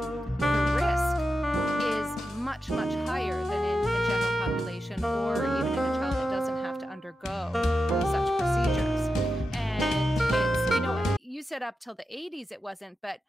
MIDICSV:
0, 0, Header, 1, 5, 480
1, 0, Start_track
1, 0, Tempo, 380228
1, 507, Time_signature, 3, 2, 24, 8
1, 14101, End_track
2, 0, Start_track
2, 0, Title_t, "Grand piano"
2, 0, Program_c, 0, 0
2, 0, Note_on_c, 0, 51, 55
2, 0, Note_on_c, 0, 62, 48
2, 0, Note_on_c, 0, 67, 49
2, 0, Note_on_c, 0, 69, 50
2, 0, Note_on_c, 0, 72, 59
2, 282, Note_off_c, 0, 51, 0
2, 285, Note_off_c, 0, 69, 0
2, 288, Note_off_c, 0, 62, 0
2, 291, Note_off_c, 0, 67, 0
2, 292, Note_off_c, 0, 72, 0
2, 507, Note_on_c, 0, 51, 49
2, 515, Note_on_c, 0, 62, 47
2, 516, Note_on_c, 0, 57, 50
2, 519, Note_on_c, 0, 67, 48
2, 526, Note_on_c, 0, 72, 58
2, 793, Note_off_c, 0, 51, 0
2, 797, Note_off_c, 0, 57, 0
2, 797, Note_off_c, 0, 62, 0
2, 799, Note_off_c, 0, 67, 0
2, 803, Note_off_c, 0, 72, 0
2, 1947, Note_on_c, 0, 50, 58
2, 1955, Note_on_c, 0, 55, 54
2, 1961, Note_on_c, 0, 60, 55
2, 1963, Note_on_c, 0, 65, 54
2, 1974, Note_on_c, 0, 70, 67
2, 2234, Note_off_c, 0, 50, 0
2, 2238, Note_off_c, 0, 55, 0
2, 2241, Note_off_c, 0, 60, 0
2, 2242, Note_off_c, 0, 65, 0
2, 2247, Note_off_c, 0, 70, 0
2, 3397, Note_on_c, 0, 49, 47
2, 3399, Note_on_c, 0, 54, 41
2, 3402, Note_on_c, 0, 60, 43
2, 3404, Note_on_c, 0, 65, 43
2, 3409, Note_on_c, 0, 68, 54
2, 3680, Note_off_c, 0, 49, 0
2, 3681, Note_off_c, 0, 54, 0
2, 3682, Note_off_c, 0, 60, 0
2, 3683, Note_off_c, 0, 65, 0
2, 3686, Note_off_c, 0, 68, 0
2, 5630, Note_on_c, 0, 51, 67
2, 5638, Note_on_c, 0, 56, 57
2, 5639, Note_on_c, 0, 61, 60
2, 5645, Note_on_c, 0, 66, 57
2, 5650, Note_on_c, 0, 70, 72
2, 5778, Note_off_c, 0, 51, 0
2, 5781, Note_off_c, 0, 56, 0
2, 5782, Note_off_c, 0, 61, 0
2, 5785, Note_off_c, 0, 66, 0
2, 5787, Note_off_c, 0, 70, 0
2, 6757, Note_on_c, 0, 50, 56
2, 6757, Note_on_c, 0, 55, 52
2, 6760, Note_on_c, 0, 60, 45
2, 6767, Note_on_c, 0, 65, 48
2, 6776, Note_on_c, 0, 69, 59
2, 7042, Note_off_c, 0, 50, 0
2, 7042, Note_off_c, 0, 55, 0
2, 7043, Note_off_c, 0, 60, 0
2, 7047, Note_off_c, 0, 65, 0
2, 7051, Note_off_c, 0, 69, 0
2, 7080, Note_on_c, 0, 51, 58
2, 7080, Note_on_c, 0, 56, 52
2, 7088, Note_on_c, 0, 66, 52
2, 7091, Note_on_c, 0, 61, 52
2, 7098, Note_on_c, 0, 70, 65
2, 7493, Note_off_c, 0, 51, 0
2, 7493, Note_off_c, 0, 56, 0
2, 7497, Note_off_c, 0, 66, 0
2, 7499, Note_off_c, 0, 61, 0
2, 7502, Note_off_c, 0, 70, 0
2, 9958, Note_on_c, 0, 53, 73
2, 9959, Note_on_c, 0, 58, 67
2, 9967, Note_on_c, 0, 63, 68
2, 9973, Note_on_c, 0, 68, 65
2, 9979, Note_on_c, 0, 72, 83
2, 10102, Note_off_c, 0, 53, 0
2, 10103, Note_off_c, 0, 58, 0
2, 10107, Note_off_c, 0, 63, 0
2, 10110, Note_off_c, 0, 68, 0
2, 10113, Note_off_c, 0, 72, 0
2, 10919, Note_on_c, 0, 53, 58
2, 10925, Note_on_c, 0, 58, 51
2, 10930, Note_on_c, 0, 63, 57
2, 10933, Note_on_c, 0, 68, 54
2, 10940, Note_on_c, 0, 72, 68
2, 11062, Note_off_c, 0, 53, 0
2, 11065, Note_off_c, 0, 58, 0
2, 11067, Note_off_c, 0, 63, 0
2, 11069, Note_off_c, 0, 68, 0
2, 11072, Note_off_c, 0, 72, 0
2, 11554, Note_on_c, 0, 56, 57
2, 11556, Note_on_c, 0, 61, 50
2, 11561, Note_on_c, 0, 67, 52
2, 11566, Note_on_c, 0, 72, 55
2, 11571, Note_on_c, 0, 75, 63
2, 11839, Note_off_c, 0, 56, 0
2, 11839, Note_off_c, 0, 61, 0
2, 11842, Note_off_c, 0, 67, 0
2, 11845, Note_off_c, 0, 72, 0
2, 11847, Note_off_c, 0, 75, 0
2, 12354, Note_on_c, 0, 56, 56
2, 12355, Note_on_c, 0, 61, 55
2, 12363, Note_on_c, 0, 67, 54
2, 12365, Note_on_c, 0, 72, 58
2, 12371, Note_on_c, 0, 75, 62
2, 12498, Note_off_c, 0, 56, 0
2, 12498, Note_off_c, 0, 61, 0
2, 12503, Note_off_c, 0, 67, 0
2, 12503, Note_off_c, 0, 72, 0
2, 12507, Note_off_c, 0, 75, 0
2, 12994, Note_on_c, 0, 56, 61
2, 12998, Note_on_c, 0, 61, 59
2, 13002, Note_on_c, 0, 67, 58
2, 13007, Note_on_c, 0, 72, 59
2, 13014, Note_on_c, 0, 75, 70
2, 13277, Note_off_c, 0, 56, 0
2, 13279, Note_off_c, 0, 61, 0
2, 13281, Note_off_c, 0, 67, 0
2, 13283, Note_off_c, 0, 72, 0
2, 13287, Note_off_c, 0, 75, 0
2, 13479, Note_on_c, 0, 53, 71
2, 13482, Note_on_c, 0, 58, 63
2, 13485, Note_on_c, 0, 63, 64
2, 13494, Note_on_c, 0, 72, 76
2, 13496, Note_on_c, 0, 68, 60
2, 13937, Note_off_c, 0, 53, 0
2, 13938, Note_off_c, 0, 58, 0
2, 13940, Note_off_c, 0, 63, 0
2, 13944, Note_off_c, 0, 72, 0
2, 13945, Note_off_c, 0, 68, 0
2, 13949, Note_on_c, 0, 56, 62
2, 13954, Note_on_c, 0, 61, 56
2, 13963, Note_on_c, 0, 67, 57
2, 13965, Note_on_c, 0, 72, 53
2, 13971, Note_on_c, 0, 75, 65
2, 14101, Note_off_c, 0, 56, 0
2, 14101, Note_off_c, 0, 61, 0
2, 14101, Note_off_c, 0, 67, 0
2, 14101, Note_off_c, 0, 72, 0
2, 14101, Note_off_c, 0, 75, 0
2, 14101, End_track
3, 0, Start_track
3, 0, Title_t, "Tenor saxophone"
3, 0, Program_c, 1, 66
3, 0, Note_on_c, 1, 58, 86
3, 361, Note_off_c, 1, 58, 0
3, 529, Note_on_c, 1, 62, 91
3, 966, Note_off_c, 1, 62, 0
3, 1014, Note_on_c, 1, 65, 96
3, 1492, Note_on_c, 1, 63, 88
3, 1511, Note_off_c, 1, 65, 0
3, 1808, Note_on_c, 1, 62, 84
3, 1827, Note_off_c, 1, 63, 0
3, 2851, Note_off_c, 1, 62, 0
3, 3423, Note_on_c, 1, 63, 75
3, 3930, Note_on_c, 1, 66, 79
3, 3949, Note_off_c, 1, 63, 0
3, 4409, Note_on_c, 1, 68, 83
3, 4428, Note_off_c, 1, 66, 0
3, 4882, Note_on_c, 1, 70, 95
3, 4901, Note_off_c, 1, 68, 0
3, 5819, Note_off_c, 1, 70, 0
3, 6344, Note_on_c, 1, 58, 80
3, 6807, Note_on_c, 1, 61, 90
3, 6826, Note_off_c, 1, 58, 0
3, 7113, Note_on_c, 1, 63, 83
3, 7132, Note_off_c, 1, 61, 0
3, 7254, Note_off_c, 1, 63, 0
3, 7277, Note_on_c, 1, 60, 87
3, 7595, Note_on_c, 1, 61, 81
3, 7614, Note_off_c, 1, 60, 0
3, 7750, Note_on_c, 1, 60, 81
3, 7769, Note_off_c, 1, 61, 0
3, 8693, Note_off_c, 1, 60, 0
3, 9521, Note_on_c, 1, 58, 89
3, 9990, Note_on_c, 1, 65, 88
3, 10009, Note_off_c, 1, 58, 0
3, 10149, Note_on_c, 1, 67, 101
3, 10168, Note_off_c, 1, 65, 0
3, 10619, Note_on_c, 1, 65, 97
3, 10638, Note_off_c, 1, 67, 0
3, 10948, Note_on_c, 1, 63, 88
3, 10967, Note_off_c, 1, 65, 0
3, 11888, Note_off_c, 1, 63, 0
3, 12389, Note_on_c, 1, 63, 92
3, 12816, Note_off_c, 1, 63, 0
3, 12873, Note_on_c, 1, 70, 81
3, 13003, Note_off_c, 1, 70, 0
3, 13033, Note_on_c, 1, 72, 105
3, 13458, Note_off_c, 1, 72, 0
3, 13517, Note_on_c, 1, 70, 99
3, 13596, Note_off_c, 1, 70, 0
3, 13707, Note_on_c, 1, 67, 70
3, 13844, Note_on_c, 1, 68, 84
3, 13863, Note_off_c, 1, 67, 0
3, 14101, Note_off_c, 1, 68, 0
3, 14101, End_track
4, 0, Start_track
4, 0, Title_t, "Upright bass"
4, 0, Program_c, 2, 32
4, 0, Note_on_c, 2, 31, 74
4, 291, Note_off_c, 2, 31, 0
4, 333, Note_on_c, 2, 35, 65
4, 486, Note_off_c, 2, 35, 0
4, 494, Note_on_c, 2, 36, 75
4, 1892, Note_off_c, 2, 36, 0
4, 1941, Note_on_c, 2, 31, 75
4, 3336, Note_off_c, 2, 31, 0
4, 3384, Note_on_c, 2, 39, 72
4, 4779, Note_off_c, 2, 39, 0
4, 4828, Note_on_c, 2, 34, 72
4, 6222, Note_off_c, 2, 34, 0
4, 6277, Note_on_c, 2, 39, 79
4, 7667, Note_off_c, 2, 39, 0
4, 9153, Note_on_c, 2, 41, 77
4, 9620, Note_off_c, 2, 41, 0
4, 9636, Note_on_c, 2, 39, 88
4, 10101, Note_off_c, 2, 39, 0
4, 10113, Note_on_c, 2, 37, 84
4, 10409, Note_off_c, 2, 37, 0
4, 10591, Note_on_c, 2, 36, 81
4, 11058, Note_off_c, 2, 36, 0
4, 11079, Note_on_c, 2, 34, 90
4, 11542, Note_off_c, 2, 34, 0
4, 11551, Note_on_c, 2, 31, 85
4, 12017, Note_off_c, 2, 31, 0
4, 12031, Note_on_c, 2, 32, 79
4, 12497, Note_off_c, 2, 32, 0
4, 12514, Note_on_c, 2, 36, 91
4, 12977, Note_off_c, 2, 36, 0
4, 12985, Note_on_c, 2, 34, 90
4, 13452, Note_off_c, 2, 34, 0
4, 13465, Note_on_c, 2, 41, 82
4, 13932, Note_off_c, 2, 41, 0
4, 13946, Note_on_c, 2, 43, 89
4, 14101, Note_off_c, 2, 43, 0
4, 14101, End_track
5, 0, Start_track
5, 0, Title_t, "Drums"
5, 26, Note_on_c, 9, 42, 42
5, 152, Note_off_c, 9, 42, 0
5, 502, Note_on_c, 9, 46, 39
5, 628, Note_off_c, 9, 46, 0
5, 665, Note_on_c, 9, 38, 24
5, 792, Note_off_c, 9, 38, 0
5, 828, Note_on_c, 9, 38, 34
5, 954, Note_off_c, 9, 38, 0
5, 985, Note_on_c, 9, 42, 48
5, 1112, Note_off_c, 9, 42, 0
5, 1299, Note_on_c, 9, 46, 31
5, 1426, Note_off_c, 9, 46, 0
5, 1458, Note_on_c, 9, 46, 34
5, 1584, Note_off_c, 9, 46, 0
5, 1939, Note_on_c, 9, 46, 39
5, 2066, Note_off_c, 9, 46, 0
5, 2097, Note_on_c, 9, 38, 23
5, 2224, Note_off_c, 9, 38, 0
5, 2258, Note_on_c, 9, 38, 35
5, 2385, Note_off_c, 9, 38, 0
5, 2415, Note_on_c, 9, 42, 48
5, 2541, Note_off_c, 9, 42, 0
5, 2734, Note_on_c, 9, 46, 32
5, 2737, Note_on_c, 9, 38, 32
5, 2861, Note_off_c, 9, 46, 0
5, 2863, Note_off_c, 9, 38, 0
5, 2898, Note_on_c, 9, 46, 36
5, 3024, Note_off_c, 9, 46, 0
5, 3382, Note_on_c, 9, 46, 38
5, 3509, Note_off_c, 9, 46, 0
5, 3867, Note_on_c, 9, 42, 45
5, 3993, Note_off_c, 9, 42, 0
5, 4187, Note_on_c, 9, 46, 30
5, 4313, Note_off_c, 9, 46, 0
5, 4353, Note_on_c, 9, 46, 34
5, 4479, Note_off_c, 9, 46, 0
5, 4835, Note_on_c, 9, 46, 41
5, 4962, Note_off_c, 9, 46, 0
5, 5154, Note_on_c, 9, 38, 42
5, 5280, Note_off_c, 9, 38, 0
5, 5316, Note_on_c, 9, 42, 47
5, 5318, Note_on_c, 9, 38, 34
5, 5442, Note_off_c, 9, 42, 0
5, 5445, Note_off_c, 9, 38, 0
5, 5634, Note_on_c, 9, 36, 45
5, 5760, Note_off_c, 9, 36, 0
5, 5793, Note_on_c, 9, 46, 34
5, 5919, Note_off_c, 9, 46, 0
5, 6283, Note_on_c, 9, 46, 39
5, 6409, Note_off_c, 9, 46, 0
5, 6757, Note_on_c, 9, 42, 46
5, 6883, Note_off_c, 9, 42, 0
5, 7078, Note_on_c, 9, 46, 32
5, 7204, Note_off_c, 9, 46, 0
5, 7239, Note_on_c, 9, 46, 37
5, 7366, Note_off_c, 9, 46, 0
5, 7717, Note_on_c, 9, 49, 60
5, 7719, Note_on_c, 9, 36, 71
5, 7843, Note_off_c, 9, 49, 0
5, 7845, Note_off_c, 9, 36, 0
5, 9158, Note_on_c, 9, 51, 54
5, 9284, Note_off_c, 9, 51, 0
5, 9636, Note_on_c, 9, 44, 50
5, 9636, Note_on_c, 9, 51, 69
5, 9762, Note_off_c, 9, 44, 0
5, 9762, Note_off_c, 9, 51, 0
5, 9955, Note_on_c, 9, 51, 43
5, 10082, Note_off_c, 9, 51, 0
5, 10112, Note_on_c, 9, 51, 51
5, 10238, Note_off_c, 9, 51, 0
5, 10590, Note_on_c, 9, 51, 57
5, 10716, Note_off_c, 9, 51, 0
5, 10908, Note_on_c, 9, 51, 70
5, 10913, Note_on_c, 9, 36, 81
5, 11035, Note_off_c, 9, 51, 0
5, 11040, Note_off_c, 9, 36, 0
5, 11073, Note_on_c, 9, 44, 61
5, 11199, Note_off_c, 9, 44, 0
5, 11552, Note_on_c, 9, 51, 53
5, 11555, Note_on_c, 9, 38, 35
5, 11678, Note_off_c, 9, 51, 0
5, 11681, Note_off_c, 9, 38, 0
5, 11872, Note_on_c, 9, 36, 53
5, 11998, Note_off_c, 9, 36, 0
5, 12034, Note_on_c, 9, 51, 56
5, 12160, Note_off_c, 9, 51, 0
5, 12354, Note_on_c, 9, 38, 46
5, 12481, Note_off_c, 9, 38, 0
5, 12514, Note_on_c, 9, 44, 59
5, 12514, Note_on_c, 9, 51, 74
5, 12641, Note_off_c, 9, 44, 0
5, 12641, Note_off_c, 9, 51, 0
5, 12832, Note_on_c, 9, 38, 46
5, 12958, Note_off_c, 9, 38, 0
5, 12993, Note_on_c, 9, 51, 56
5, 12996, Note_on_c, 9, 38, 33
5, 13119, Note_off_c, 9, 51, 0
5, 13122, Note_off_c, 9, 38, 0
5, 13306, Note_on_c, 9, 36, 55
5, 13309, Note_on_c, 9, 51, 46
5, 13433, Note_off_c, 9, 36, 0
5, 13435, Note_off_c, 9, 51, 0
5, 13471, Note_on_c, 9, 51, 55
5, 13598, Note_off_c, 9, 51, 0
5, 13946, Note_on_c, 9, 44, 56
5, 13946, Note_on_c, 9, 51, 73
5, 13949, Note_on_c, 9, 38, 39
5, 14072, Note_off_c, 9, 44, 0
5, 14072, Note_off_c, 9, 51, 0
5, 14075, Note_off_c, 9, 38, 0
5, 14101, End_track
0, 0, End_of_file